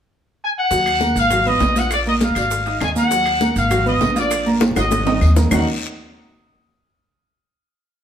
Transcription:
0.43 trumpet section G#5
0.58 trumpet section F#5
0.71 upright bass D#2, grand piano F#3 F#4 F#5, high bongo, high conga, high timbale, long guiro, maracas
0.86 high conga, high timbale, claves, maracas
1.01 grand piano A#3 A#4 A#5, high bongo, high conga, low timbale, short guiro, maracas
1.16 upright bass G#1, trumpet section F5, high timbale, short guiro, maracas
1.30 grand piano F#3 F#4 F#5, high bongo, high conga, low conga, high timbale, long guiro, claves, maracas
1.46 grand piano B3 B4 B5, trumpet section D#5, high conga, low conga, maracas
1.60 upright bass A#1, high bongo, low bongo, high conga, high timbale, low timbale, short guiro, maracas
1.76 grand piano F4 F5 F6, trumpet section F#5, high conga, high timbale, short guiro, maracas
1.91 trumpet section D5, high bongo, high timbale, long guiro, claves, maracas
2.06 grand piano A#3 A#4 A#5, trumpet section D#5, high conga, maracas
2.21 trumpet section F5, high bongo, high conga, high timbale, low timbale, short guiro, maracas
2.35 upright bass G#1, grand piano F#4 D5, high bongo, high conga, high timbale, short guiro, claves, maracas
2.51 high bongo, high conga, long guiro, maracas
2.66 grand piano D#4 D#5 D#6, high bongo, high conga, high timbale, maracas
2.81 upright bass D#2, trumpet section G#5, high bongo, low bongo, high conga, high timbale, low timbale, short guiro, claves, maracas
2.96 grand piano A#3 A#4 A#5, trumpet section F#5, high bongo, high conga, short guiro, maracas
3.11 grand piano F#3 F#4 F#5, high bongo, high conga, high timbale, long guiro, maracas
3.25 high conga, high timbale, claves, maracas
3.41 grand piano A#3 A#4 A#5, high bongo, high conga, low timbale, short guiro, maracas
3.56 upright bass G#1, trumpet section F5, high timbale, short guiro, maracas
3.71 grand piano F#3 F#4 F#5, high bongo, high conga, low conga, high timbale, long guiro, claves, maracas
3.86 grand piano B3 B4 B5, trumpet section D#5, high conga, low conga, maracas
4.01 upright bass A#1, high bongo, low bongo, high conga, high timbale, low timbale, short guiro, maracas
4.16 grand piano F4 F5 F6, trumpet section D5, high conga, high timbale, short guiro, maracas
4.31 high bongo, high conga, high timbale, long guiro, claves, maracas
4.46 grand piano A#3 A#4 A#5, high conga, maracas
4.61 high bongo, high conga, high timbale, short guiro, maracas
4.71 high conga
4.76 upright bass G#1, grand piano F#4 F#5 F#6, trumpet section D#5, high bongo, high timbale, short guiro, claves, maracas
4.91 high bongo, high conga, long guiro, maracas
5.01 low conga
5.06 grand piano D#4 D#5 D#6, low bongo, low timbale, maracas
5.11 low conga
5.21 upright bass D#2, low conga, low timbale, short guiro, claves, maracas
5.31 low conga
5.36 grand piano A#3 A#4 A#5, low bongo, low timbale, short guiro, maracas
5.41 low conga
5.51 upright bass D#2, grand piano D#3 A#3 C#4 D#4 F#4 A#4, trumpet section F#5, low bongo, low conga, low timbale, long guiro, claves, maracas

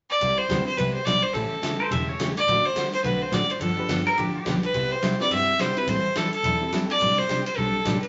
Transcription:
0.10 fiddle D5
0.21 double bass C2, steel-string acoustic guitar C3 G3 B3 E4 G4, kick, ride
0.38 fiddle C5
0.49 double bass D2, steel-string acoustic guitar C3 G3 B3 E4 G4, upright piano C4 E4 G4 B4, kick, snare, hi-hat pedal, ride
0.67 fiddle C5
0.77 double bass C2, steel-string acoustic guitar C3 G3 B3 E4 G4, fiddle B4, kick, ride
0.94 fiddle C5
1.05 double bass B1, steel-string acoustic guitar C3 G3 B3 E4 G4, fiddle D5, kick, snare, hi-hat pedal, ride
1.23 fiddle C5
1.34 double bass A1, steel-string acoustic guitar C#3 E3 A3 C#4 G4, fiddle A4, kick, ride
1.62 steel-string acoustic guitar C#3 E3 A3 C#4 G4, kick, snare, hi-hat pedal, ride
1.80 pedal steel guitar C5
1.90 double bass E1, steel-string acoustic guitar C#3 E3 A3 C#4 G4, pedal steel guitar E5, kick, ride
2.09 pedal steel guitar C#5
2.19 steel-string acoustic guitar C#3 E3 A3 C#4 G4, kick, snare, hi-hat pedal, ride
2.37 fiddle D5, ride
2.48 double bass A1, steel-string acoustic guitar D3 A3 C4 F#4 A4, kick, ride
2.65 fiddle C5
2.75 steel-string acoustic guitar D3 A3 C4 F#4 A4, kick, snare, hi-hat pedal, ride
2.93 fiddle C5, ride
3.03 double bass B1, steel-string acoustic guitar D3 A3 C4 F#4 A4, fiddle B4, kick, ride
3.22 fiddle C5
3.32 double bass A1, steel-string acoustic guitar D3 A3 C4 F#4 A4, fiddle D5, kick, snare, hi-hat pedal, ride
3.50 fiddle C5, ride
3.60 double bass G1, steel-string acoustic guitar D3 F3 B3 D4 G4, fiddle A4, kick, ride
3.77 upright piano D4 F4 G4 B4
3.88 double bass G1, steel-string acoustic guitar D3 F3 B3 D4 G4, kick, snare, hi-hat pedal, ride
4.06 upright piano D4 F4 G4 B4, pedal steel guitar A#4, ride
4.17 double bass A1, steel-string acoustic guitar D3 F3 B3 D4 G4, pedal steel guitar G4, kick, ride
4.35 pedal steel guitar G4
4.45 double bass B1, steel-string acoustic guitar D3 F3 B3 D4 G4, upright piano D4 F4 G4 B4, kick, snare, hi-hat pedal, ride
4.63 fiddle B4, ride
4.74 double bass C2, steel-string acoustic guitar C3 G3 B3 E4 G4, kick, ride
4.92 fiddle C5
5.02 steel-string acoustic guitar C3 G3 B3 E4 G4, kick, snare, hi-hat pedal, ride
5.19 upright piano C4 E4 G4 B4, fiddle D5, snare
5.31 double bass G2, steel-string acoustic guitar C3 G3 B3 E4 G4, fiddle E5, kick, ride
5.59 steel-string acoustic guitar C3 G3 B3 E4 G4, fiddle C5, kick, snare, hi-hat pedal, ride
5.76 upright piano C4 E4 G4 B4, fiddle B4, ride
5.88 double bass A1, steel-string acoustic guitar E3 G3 C4 E4 A4, fiddle C5, kick, ride
6.15 steel-string acoustic guitar E3 G3 C4 E4 A4, fiddle A4, kick, snare, hi-hat pedal, ride
6.33 fiddle A4, ride
6.44 double bass E1, steel-string acoustic guitar E3 G3 C4 E4 A4, kick, ride
6.61 upright piano C4 E4 G4 A4
6.72 steel-string acoustic guitar E3 G3 C4 E4 A4, kick, snare, hi-hat pedal, ride
6.90 fiddle D5, ride
7.01 double bass A1, steel-string acoustic guitar C3 G3 C4 D4 G4, kick, ride
7.18 fiddle C5, snare
7.29 steel-string acoustic guitar C3 G3 C4 D4 G4, kick, snare, hi-hat pedal, ride
7.46 fiddle C5, ride
7.57 double bass B1, steel-string acoustic guitar C3 G3 C4 D4 G4, fiddle A4, kick
7.85 double bass A1, steel-string acoustic guitar C3 G3 C4 D4 G4, kick, snare, hi-hat pedal, ride
8.02 fiddle B4, ride

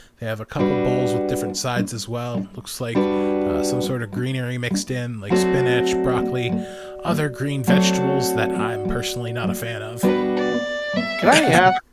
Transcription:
0.59 steel-string acoustic guitar G3 D4 F#4 B4
1.47 steel-string acoustic guitar G3 D4
1.76 steel-string acoustic guitar G3 D4
2.34 steel-string acoustic guitar G3 D4
2.95 steel-string acoustic guitar G3 D4 F#4 B4
3.83 steel-string acoustic guitar G3 D4
4.13 steel-string acoustic guitar G3 D4
4.71 steel-string acoustic guitar G3 D4
5.30 steel-string acoustic guitar F#3 A3 C4 F#4 D5
6.18 steel-string acoustic guitar F#3 A3
6.49 steel-string acoustic guitar F#3 A3
7.08 steel-string acoustic guitar F#3 A3
7.67 steel-string acoustic guitar F#3 A3 C4 F#4 D5
8.56 steel-string acoustic guitar F#3 A3
8.85 steel-string acoustic guitar F#3 A3
9.43 steel-string acoustic guitar F#3 A3
10.03 steel-string acoustic guitar G3 B3 D4 F#4 B4
10.08 violin B4
10.37 violin D5
10.51 steel-string acoustic guitar G3 B3
10.93 steel-string acoustic guitar G3 B3, violin E5
11.22 steel-string acoustic guitar G3 B3, violin D5
11.43 violin F#5
11.51 steel-string acoustic guitar G3 B3, violin F#5

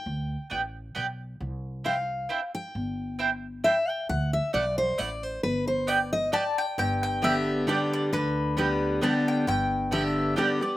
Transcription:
Already playing: steel-string acoustic guitar G5
0.06 upright bass D2
0.50 upright bass A1, mandolin B3 G4 D5 G5
0.95 upright bass B1, mandolin B3 G4 D5 G5
1.40 upright bass C2
1.84 mandolin C4 E4 C5 G5, steel-string acoustic guitar F5
2.29 mandolin C4 E4 C5 G5
2.55 steel-string acoustic guitar G5
2.75 upright bass G1
3.19 mandolin C4 E4 C5 G5
3.64 mandolin C4 E4 C5 G5, steel-string acoustic guitar E5
3.89 steel-string acoustic guitar G5
4.09 upright bass D2, steel-string acoustic guitar F#5
4.33 steel-string acoustic guitar E5
4.53 upright bass B1, mandolin A3 E4 D5 F#5, steel-string acoustic guitar D5
4.78 steel-string acoustic guitar C5
4.98 upright bass A1, mandolin A3 E4 D5 F#5, steel-string acoustic guitar D5
5.23 steel-string acoustic guitar C5
5.43 upright bass G1, steel-string acoustic guitar B4
5.67 steel-string acoustic guitar C5
5.87 mandolin B3 G4 D5 G5, steel-string acoustic guitar D5
6.13 steel-string acoustic guitar D#5
6.32 mandolin B3 G4 D5 G5 A5, steel-string acoustic guitar D5
6.58 mandolin G5
6.78 upright bass G1, steel-string acoustic guitar G2, mandolin G5
7.03 mandolin G5
7.22 steel-string acoustic guitar D3 G3 B3 G4, mandolin B3 G4 D5 E5 G5
7.67 steel-string acoustic guitar D3 G3 B3 G4, mandolin B3 G4 D5 G5
7.93 mandolin D5
8.13 upright bass D2, steel-string acoustic guitar D3, mandolin B4
8.57 steel-string acoustic guitar D3 G3 B3 G4, mandolin B3 G4 B4 D5 G5
9.01 steel-string acoustic guitar D3 G3 B3 G4, mandolin B3 G4 D5 G5 A5
9.28 mandolin G5
9.47 upright bass G1, steel-string acoustic guitar G2, mandolin G5
9.91 steel-string acoustic guitar D3 G3 B3 G4, mandolin B3 G4 D5 E5 G5
10.36 steel-string acoustic guitar D3 G3 B3 G4, mandolin B3 G4 D5 G5
10.61 steel-string acoustic guitar B3 G4, mandolin D5

